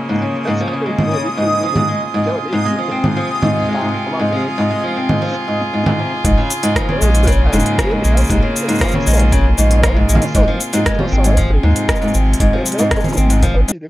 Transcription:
Already playing: string quartet C#3 A#3 F4 G#4, synth texture D#6
0.09 nylon-string guitar G#2
0.22 nylon-string guitar C#3
0.47 nylon-string guitar G#2
0.60 nylon-string guitar F3
0.73 nylon-string guitar C#3
0.86 nylon-string guitar G#3
0.99 nylon-string guitar G#2, low conga
1.12 nylon-string guitar C#3
1.37 nylon-string guitar G#2
1.63 nylon-string guitar F3
1.76 nylon-string guitar G#2, low conga
1.88 nylon-string guitar G#3
2.14 nylon-string guitar G#2, string quartet C3
2.27 nylon-string guitar F3
2.53 nylon-string guitar G#2
2.65 nylon-string guitar G#3, string quartet G#3
2.79 nylon-string guitar F3
2.91 nylon-string guitar C4
3.04 nylon-string guitar G#2, low conga
3.17 nylon-string guitar F3
3.42 nylon-string guitar G#2, low conga
3.68 nylon-string guitar G#3
3.81 nylon-string guitar G#2
3.94 nylon-string guitar C4
4.19 nylon-string guitar G#2
4.32 nylon-string guitar F3
4.58 nylon-string guitar G#2
4.71 nylon-string guitar G#3
4.84 nylon-string guitar F3
4.96 nylon-string guitar C4
5.09 nylon-string guitar G#2, low conga
5.22 nylon-string guitar F3
5.48 nylon-string guitar G#2
5.73 nylon-string guitar G#2
5.86 nylon-string guitar G#2, low conga
5.99 nylon-string guitar C3
6.25 sub bass A#1, nylon-string guitar G#2, string quartet C#3, kick, open hi-hat, cabasa
6.38 nylon-string guitar C#3
6.50 open hi-hat, cabasa
6.63 nylon-string guitar G#2, open hi-hat, cabasa
6.68 string quartet A#3
6.76 nylon-string guitar F3, kick, cross-stick, open hi-hat, cabasa
6.89 nylon-string guitar C#3, low conga
7.02 sub bass A#1, nylon-string guitar G#3, cabasa
7.14 nylon-string guitar G#2, open hi-hat, cabasa
7.23 nylon-string guitar C#3, kick, cabasa
7.28 open hi-hat, cabasa
7.32 cabasa
7.53 sub bass F1, nylon-string guitar G#2, cabasa
7.60 cabasa
7.66 open hi-hat
7.78 nylon-string guitar F3, kick, cross-stick, open hi-hat, cabasa
7.91 nylon-string guitar G#2
8.04 sub bass A#1, nylon-string guitar G#3, cabasa
8.17 open hi-hat, cabasa
8.21 cabasa
8.24 cabasa
8.27 sub bass A#1, nylon-string guitar G#2, kick, open hi-hat, cabasa
8.30 cabasa
8.42 nylon-string guitar C#3
8.56 open hi-hat, cabasa
8.68 nylon-string guitar G#2, open hi-hat, cabasa
8.72 cabasa
8.75 cabasa
8.78 nylon-string guitar F3, kick, cross-stick, open hi-hat, cabasa
8.85 cabasa
8.88 cabasa
8.91 nylon-string guitar C#3, low conga, cabasa
9.07 sub bass A#1, nylon-string guitar G#3, cabasa
9.10 cabasa
9.13 cabasa
9.17 nylon-string guitar G#2, open hi-hat, cabasa
9.32 nylon-string guitar C#3, kick, open hi-hat, cabasa
9.58 sub bass A#1, nylon-string guitar G#2, cabasa
9.71 open hi-hat, cabasa
9.83 nylon-string guitar F3, kick, cross-stick, open hi-hat, cabasa
9.96 nylon-string guitar G#2
10.09 sub bass A#1, nylon-string guitar G#3, cabasa
10.15 low conga
10.22 open hi-hat, cabasa
10.35 sub bass G#1, nylon-string guitar G#2, string quartet C3, kick, open hi-hat, cabasa
10.48 nylon-string guitar F3
10.60 open hi-hat, cabasa
10.73 nylon-string guitar G#2, string quartet G#3, open hi-hat, cabasa
10.86 nylon-string guitar G#3, kick, cross-stick, open hi-hat, cabasa
10.99 nylon-string guitar F3, low conga
11.12 sub bass G#1, nylon-string guitar C4
11.24 nylon-string guitar G#2, open hi-hat, cabasa
11.37 nylon-string guitar F3, kick, open hi-hat, cabasa
11.63 sub bass D#2, nylon-string guitar G#2
11.76 open hi-hat, cabasa
11.89 nylon-string guitar G#3, kick, cross-stick, open hi-hat, cabasa
11.95 cabasa
12.02 nylon-string guitar G#2, cabasa
12.08 cabasa
12.14 sub bass G#1, nylon-string guitar C4, cabasa
12.33 open hi-hat
12.40 sub bass G#1, nylon-string guitar G#2, kick, open hi-hat, cabasa
12.53 nylon-string guitar F3
12.66 open hi-hat, cabasa
12.72 open hi-hat
12.79 nylon-string guitar G#2, cabasa
12.91 nylon-string guitar G#3, kick, cross-stick, open hi-hat, cabasa
12.96 cabasa
13.00 cabasa
13.04 nylon-string guitar F3, low conga, cabasa
13.09 cabasa
13.13 cabasa
13.17 sub bass G#1, nylon-string guitar C4, cabasa
13.30 nylon-string guitar G#2, open hi-hat, cabasa
13.43 nylon-string guitar F3, kick, open hi-hat, cabasa
13.68 nylon-string guitar G#2, open hi-hat, cabasa

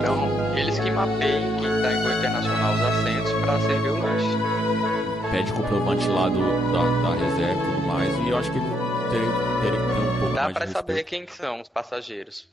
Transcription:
Already playing: double bass section G#1, harp G#2 B3 F4 G#4, cello section G#2, trombone section G#2 F3, bassoon G#3, french horn section B3 B4, violin section G#4 G#5, viola section G#4, clarinet B4, oboe F5, flute G#5
0.38 bassoon G#3, clarinet B4, oboe F5
0.60 harp A2
0.64 harp C#4
0.69 harp A4
0.73 double bass section A1, trombone section A2, harp C#5, violin section F#5
0.77 cello section A2, trombone section A3, bassoon A3, french horn section C#4 A4, viola section F#4, violin section F#4, clarinet A4, oboe C#5, flute F#5
1.20 bassoon A3, clarinet A4, oboe C#5
1.62 bassoon A3, clarinet A4, oboe C#5, viola section F#5, violin section F#5 F#6, flute F#6
2.04 bassoon A3, clarinet A4, oboe C#5
2.25 harp A2
2.30 harp C#4 A4
2.38 harp C#5
2.43 bassoon A3, french horn section E4, clarinet A4, oboe C#5, viola section E5, violin section E5 E6, flute E6
2.84 bassoon A3, clarinet A4, oboe C#5
3.22 bassoon A3, clarinet A4, violin section C#5 C#6, viola section C#5, oboe C#5, flute C#6
3.63 bassoon A3, clarinet A4, oboe C#5
4.02 bassoon A3, clarinet A4, viola section B4, violin section B4 B5, oboe C#5, flute B5
4.43 bassoon A3, clarinet A4, oboe C#5
4.83 bassoon A3, clarinet A4, oboe C#5
5.22 bassoon A3, viola section A4, violin section A4 A5, clarinet A4, oboe C#5, flute A5
5.43 harp B2
5.48 harp B3
5.52 harp G#4
5.57 harp D5
5.61 double bass section B1, trombone section B2 G#3, cello section B2, bassoon G#3, french horn section B3 D4, viola section G#4, violin section G#4 G#5, clarinet B4, oboe D5, flute G#5
6.01 bassoon G#3, clarinet B4, oboe D5
6.40 bassoon G#3, viola section B4, violin section B4 B5, clarinet B4, oboe D5, flute B5
6.79 bassoon G#3, clarinet B4, oboe D5
7.01 harp C#3
7.05 harp A3
7.10 harp E4
7.14 harp C#5, flute A5
7.18 double bass section C#2, cello section C#3, trombone section C#3 E3, bassoon E3, french horn section A3 C#4, viola section A4, violin section A4 A5, clarinet A4, oboe C#5
7.57 bassoon E3, clarinet A4, oboe C#5
7.95 bassoon E3, clarinet A4, viola section C#5, violin section C#5 C#6, oboe C#5, flute C#6
8.14 viola section B4, violin section B4 B5, flute B5
8.33 bassoon E3, violin section A4 A5, clarinet A4, viola section A4, oboe C#5, flute A5
8.53 harp B2
8.59 harp A3
8.63 harp F#4
8.68 bassoon F#3, french horn section D4, violin section B4, harp D5
8.72 double bass section B1, trombone section B2 F#3, cello section B2, clarinet A4, viola section B4, oboe D5, violin section B5, flute B5
9.89 viola section C#5, violin section C#5 C#6, flute C#6
10.29 bassoon F#3, clarinet A4, viola section D5, oboe D5, violin section D5 D6, flute D6

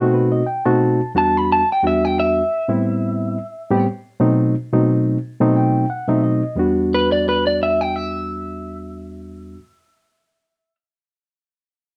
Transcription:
Already playing: reed electric piano B2 A3 C4
0.00 reed electric piano D#4 F#4
0.14 reed electric piano B4
0.32 reed electric piano D#5
0.47 reed electric piano G5
0.65 reed electric piano B2 A3 C4 D#4 F#4 A5
1.15 reed electric piano E2 G3 B3 D4 F#4, clean electric guitar A5
1.37 clean electric guitar B5
1.52 clean electric guitar A5
1.72 clean electric guitar G5
1.83 reed electric piano E2 G3 B3 D4 F#4
1.87 clean electric guitar E5
2.05 clean electric guitar G5
2.20 clean electric guitar E5
2.68 reed electric piano A2 G3 B3 C4 E4
3.71 reed electric piano A2 G3 B3 C4 G4
4.20 reed electric piano B2 F#3 A3 C4 D#4
4.72 reed electric piano B2 F#3 A3 C4 D#4
5.40 reed electric piano B2 F#3 A3 C4 D#4
5.56 reed electric piano G5
5.90 reed electric piano F#5
6.08 reed electric piano B2 F#3 A3 C4 D#4 E5
6.24 reed electric piano D#5
6.55 reed electric piano E2 G3 B3 D4 F#4
6.94 clean electric guitar B4
7.12 clean electric guitar D5
7.29 clean electric guitar B4
7.47 clean electric guitar D5
7.63 clean electric guitar E5
7.81 clean electric guitar G5
7.96 clean electric guitar E5

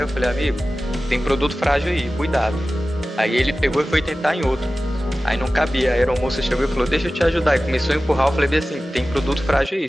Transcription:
Already playing: sub bass G#1, tine electric piano F#3 B3 G#4 A#4, ambient pad G#3 G#4, synth bell F#4 G#4 D#5
0.08 ride, shaker
0.24 sub bass G#1, synth bell C#5, ride, shaker
0.43 kick, shaker
0.58 synth bell D#5, kick, ride, shaker
0.77 sub bass D#1, tine electric piano F#3 B3, ride, shaker
0.82 tine electric piano A#4
0.94 synth bell G#4, snare, open hi-hat, shaker
1.14 synth bell F#4, snare, shaker
1.29 sub bass G#1, synth bell G#4, ride, low conga, shaker
1.49 low conga, shaker
1.63 sub bass C#2, tine electric piano F3 D#4 B4, synth bell G#4, kick, ride, shaker
1.83 synth bell D#5, shaker
1.97 snare, ride, low conga, shaker
2.16 tine electric piano F3 D#4, shaker
2.22 tine electric piano A#4
2.33 snare, ride, shaker
2.52 synth bell F4, snare, shaker
2.68 synth bell G#4, ride, shaker
2.88 shaker
3.02 synth bell C#5, ride, shaker
3.23 shaker
3.37 synth bell D#5, kick, ride, shaker
3.56 tine electric piano F3 D#4, kick, shaker
3.62 tine electric piano B4
3.72 synth bell G#4, snare, ride, shaker
3.93 sub bass C#2, synth bell F4, kick, low conga, shaker
4.08 synth bell G#4, ride, shaker
4.27 shaker
4.42 sub bass G#1, tine electric piano F#3 B3 A#4, synth bell G#4, kick, ride, shaker
4.62 synth bell D#5, shaker
4.77 ride, shaker
4.95 tine electric piano F#3 B3, shaker
5.01 tine electric piano G#4
5.12 snare, ride, shaker
5.32 synth bell F#4, shaker
5.46 synth bell G#4, kick, ride, shaker
5.67 ride, shaker
5.81 sub bass G#1, synth bell C#5, ride, shaker
6.02 kick, shaker
6.16 synth bell D#5, kick, ride, shaker
6.35 sub bass D#1, tine electric piano F#3 B3, ride, shaker
6.41 tine electric piano A#4
6.51 synth bell G#4, snare, open hi-hat, shaker
6.71 synth bell F#4, snare, shaker
6.86 sub bass G#1, synth bell G#4, ride, low conga, shaker
7.07 low conga, shaker
7.21 sub bass C#2, tine electric piano F3 D#4 B4, synth bell G#4, kick, ride, shaker
7.41 synth bell D#5, shaker
7.56 snare, ride, low conga, shaker
7.75 tine electric piano F3 D#4, shaker
7.80 tine electric piano A#4
7.91 snare, ride, shaker
8.11 synth bell F4, snare, shaker
8.27 synth bell G#4, ride, shaker
8.47 shaker
8.61 synth bell C#5, ride, shaker
8.81 shaker
8.96 sub bass C#2, synth bell D#5, snare, ride, shaker
9.15 sub bass G#1, tine electric piano F3 D#4 C#5, snare, ride, shaker
9.31 synth bell B4, snare, ride, shaker
9.51 synth bell F4, kick, low conga, shaker

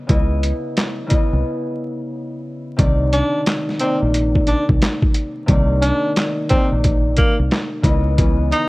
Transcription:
0.07 fingered electric bass C#2, harp C#3 B3 E4 D#5, kick, closed hi-hat
0.43 closed hi-hat
0.77 snare, clap, closed hi-hat
1.06 harp C#3 B3 E4 D#5, closed hi-hat
1.11 kick
1.33 fingered electric bass C2
2.77 fingered electric bass C2, harp C3 D#3 A#3 D5, kick, closed hi-hat
3.13 tenor saxophone D4, closed hi-hat
3.46 snare, clap, closed hi-hat
3.69 snare
3.80 harp C3 A#3 D#4 D5, tenor saxophone C4, closed hi-hat
4.02 fingered electric bass A#1
4.14 closed hi-hat
4.35 kick
4.47 tenor saxophone D4, closed hi-hat
4.69 fingered electric bass C2, kick
4.82 snare, clap, closed hi-hat
5.02 kick
5.14 closed hi-hat
5.46 fingered electric bass C2, harp C3 D#3 A#3 D5, kick, closed hi-hat
5.82 tenor saxophone D4, closed hi-hat
6.16 snare, clap, closed hi-hat
6.49 harp C3 A#3 D#4 D5, tenor saxophone C4, kick, closed hi-hat
6.72 fingered electric bass A#1
6.84 kick, closed hi-hat
7.16 tenor saxophone A#3, kick, closed hi-hat
7.39 fingered electric bass C2
7.51 snare, clap, closed hi-hat
7.82 fingered electric bass C#2, harp C#3 B3 E4 D#5, kick, closed hi-hat
8.17 harp C#3 E3 B3 D#5, kick, closed hi-hat
8.52 tenor saxophone D#4, closed hi-hat

